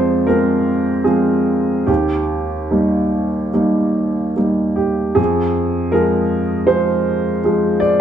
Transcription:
upright piano
Already playing: F2 F3 G#3 C4 C5 D5
0.27 F3 G#3 C4 A#4
1.04 F3 G#3 C4 G#4
1.86 D#2 G4
2.71 G3 A#3 D#4
3.54 G3 A#3 D#4
4.36 G3 A#3 D#4
4.76 G4
5.15 F2 G#4
5.92 F3 G#3 G#4 A#4
6.67 F3 G#3 G#4 C5
7.44 F3 G#3 G#4
7.80 D5

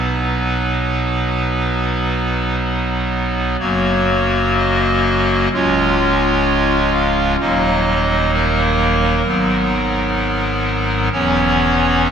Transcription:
pipe organ
Already playing: B1 B2 F#3 B3 D#4 B4
3.59 F#1 F#2 F#3 A#3 F#4 C#5
4.57 D#5
5.53 C#1 C#2 G#3 C#4 F4 C#5
6.93 F5
7.40 D#1 D#2 F#3 A#3 D#4 D#5
8.34 A#4
9.27 G#1 G#2 F#3 B3 D#4
11.12 E1 E2 E3 B3 C#4 C#5
12.05 E5

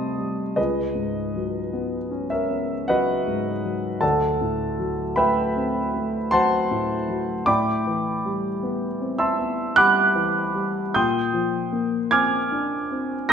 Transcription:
grand piano
Already playing: F2 C3 G3 A3 C4 D5 D#5 G5 A5 B5 C6 D6 D#6
0.18 G3
0.56 C#2 G#4 B4 D#5
0.95 G#2
1.35 F#3
1.73 B3
2.11 C#4
2.30 A#4 C#5 E5
2.50 B3
2.88 F#3 F#4 B4 D#5 F#5
3.27 G#2
3.64 F#3
4.01 D2 A4 D5 F#5 A5
4.41 A2
4.79 F#3
5.16 A3 B4 E5 G5 B5
5.56 C4
5.94 A3
6.31 F#3 C5 F#5 A5 C6
6.71 A2
7.09 F#3
7.46 A2 D5 G5 B5 D6
7.87 E3
8.25 G3
8.63 B3
9.01 C4
9.18 E5 A5 C6 E6
9.38 B3
9.76 G3 F#5 B5 D6 F#6
10.15 E3
10.55 G3
10.94 A#2 G5 C6 D#6 G6
11.33 F3
11.72 A#3
12.11 C4 G#5 D6 F6 G#6
12.52 D4
12.91 C4
13.29 A#6

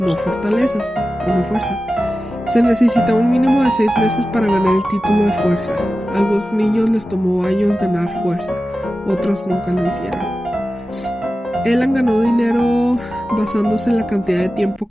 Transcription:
grand piano
Already playing: C#1 C#2 C#5
0.18 C5
0.27 F3 G#3 G#4 A#4
0.53 C5
0.61 C#5
0.80 D#5
0.96 C#1 C#2 F5
1.20 D#5
1.28 F3 B3 G#4 F5
1.55 G#5
1.63 G5
1.88 F5
1.97 C1 C2 E5
2.30 G3 C4 C5
2.47 F5
2.64 E5
2.88 C5
2.96 F1 F2 F5
3.32 G#3 C4 C5
3.47 G#5
3.65 A#5
3.88 G#5
3.96 E1 E2 G5
4.32 G3 C#4 A#4
4.49 A#5
4.66 C6
4.85 C#6
5.04 F1 F2 F3 C4 G#4 G#5
5.29 F5
5.38 A#0 A#1 F3 C#4 G#4 D#5
5.68 C#5
5.77 C1 C2 E3 A#3 G4 C5
6.08 A#4
6.17 F3 G#3 F4 A#4
6.61 C3 G#4
7.06 F2
7.44 F2 C5
7.70 D#5
7.79 F3 G#3 F4 F5
8.07 G5
8.15 F3 G#3 F4 F5
8.39 D#5
8.48 C#2 C#5
8.74 C5
8.83 F3 G#3 G#4 A#4
9.10 C5
9.17 F3 G#3 G#4 C#5
9.50 C#2 F5
9.77 D#5
9.85 F3 B3 G#4 F5
10.12 G#5
10.20 F3 B3 G#4 G5
10.45 F5
10.53 C2 E5
10.88 G3 C4 C5
11.04 F5
11.22 G3 C4 C5 E5
11.45 C5
11.53 F2 F5
11.90 G#3 C4 C5
12.07 G#5
12.25 G#3 C4 C5 A#5
12.51 G#5
12.59 E2 G5
12.96 G3 C#4 A#4
13.11 A#5
13.29 G3 C#4 A#4 C6
13.47 C#6
13.64 F2 G#3 C4 C5 F5
13.90 G5
13.99 G#1 G#3 C4 C5 F5
14.28 D#5
14.37 C2 A#3 C4 C5 E5
14.56 F5

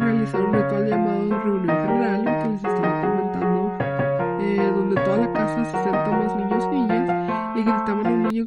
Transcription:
grand piano
Already playing: C#3 C#4 C#5
0.33 F#3 F#4 A#4
0.53 C#3 C#4 C#5
0.91 F3 F4 F5
1.31 A3 A4 C5
1.68 D#3 D#4 D#5
1.88 G3 G4 A#4
2.26 D#3 D#4 D#5
2.64 F#3 F#4 G#4
2.83 D#3 D#4 D#5
3.03 F#3 F#4 G#4
3.41 F#3 F#4 G#4
3.80 C#3 C#4 C#5
3.99 C#3 C#4 C#5
4.19 F3 F4 A#4
4.58 F3 F4 A#4
4.96 C#3 C#4 C#5
5.16 F3 F4 A#4
5.35 D#3 D#4 D#5
5.73 F#3 F#4 A#4
5.93 D#3 D#4 D#5
6.11 F#3 F#4 A#4
6.51 F#3 F#4 A#4
6.89 F3 F4 F5
7.08 F3 F4 F5
7.28 A3 A4 C5
7.66 A3 A4 C5
8.04 F3 F4 F5
8.24 A3 A4 C5

